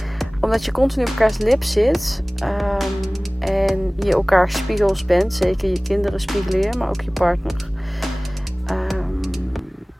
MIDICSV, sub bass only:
0, 0, Header, 1, 2, 480
1, 0, Start_track
1, 0, Tempo, 434783
1, 230, Time_signature, 4, 2, 24, 8
1, 10591, End_track
2, 0, Start_track
2, 0, Title_t, "Sub bass"
2, 0, Program_c, 0, 38
2, 0, Note_on_c, 0, 33, 95
2, 211, Note_off_c, 0, 33, 0
2, 229, Note_on_c, 0, 33, 97
2, 1651, Note_off_c, 0, 33, 0
2, 1667, Note_on_c, 0, 35, 95
2, 2164, Note_off_c, 0, 35, 0
2, 2164, Note_on_c, 0, 34, 95
2, 2370, Note_off_c, 0, 34, 0
2, 2389, Note_on_c, 0, 35, 99
2, 2851, Note_off_c, 0, 35, 0
2, 2870, Note_on_c, 0, 35, 98
2, 3812, Note_off_c, 0, 35, 0
2, 3828, Note_on_c, 0, 33, 100
2, 4051, Note_off_c, 0, 33, 0
2, 4068, Note_on_c, 0, 33, 98
2, 5073, Note_off_c, 0, 33, 0
2, 5073, Note_on_c, 0, 32, 98
2, 5360, Note_off_c, 0, 32, 0
2, 5360, Note_on_c, 0, 31, 98
2, 5491, Note_off_c, 0, 31, 0
2, 5509, Note_on_c, 0, 35, 96
2, 6211, Note_off_c, 0, 35, 0
2, 6230, Note_on_c, 0, 35, 101
2, 6692, Note_off_c, 0, 35, 0
2, 6711, Note_on_c, 0, 33, 100
2, 7412, Note_off_c, 0, 33, 0
2, 7431, Note_on_c, 0, 33, 90
2, 7892, Note_off_c, 0, 33, 0
2, 7909, Note_on_c, 0, 33, 97
2, 8914, Note_off_c, 0, 33, 0
2, 8914, Note_on_c, 0, 32, 97
2, 9190, Note_off_c, 0, 32, 0
2, 9190, Note_on_c, 0, 31, 97
2, 9331, Note_off_c, 0, 31, 0
2, 9348, Note_on_c, 0, 35, 93
2, 10051, Note_off_c, 0, 35, 0
2, 10064, Note_on_c, 0, 35, 96
2, 10529, Note_off_c, 0, 35, 0
2, 10550, Note_on_c, 0, 33, 96
2, 10591, Note_off_c, 0, 33, 0
2, 10591, End_track
0, 0, End_of_file